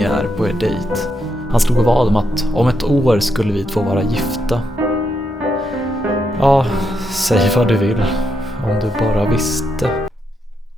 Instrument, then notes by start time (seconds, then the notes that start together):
grand piano
Already playing: F#2 F#3 A3 D#4 C5 D5
0.09 G2 B4
0.37 F3
0.64 G3 D4
0.90 C2 B4
1.21 D#3
1.49 G3
1.75 D#4 C5
2.04 G3
2.32 D#3
2.59 G2
2.87 D#3
3.14 G3
3.39 D#4
3.65 G3
3.76 A#3
3.92 D#3
4.14 C2 C4
4.78 D#4 G4 C5 D#5
5.40 D4 G4 C5 D#5
5.73 C4
6.04 G#3 G4 C5 D#5
6.65 G3 G#3
6.70 B1
7.32 B3 G4 D5 F5
7.65 G3
7.99 C2 C4
8.67 G4 C5 D#5
8.95 D4
9.25 D#2 D#4
9.85 G4 A#4 D#5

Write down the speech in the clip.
är på er dejt. Han slog vad om att om ett år skulle vi två vara gifta. Ja, säg vad du vill. Om du bara visste.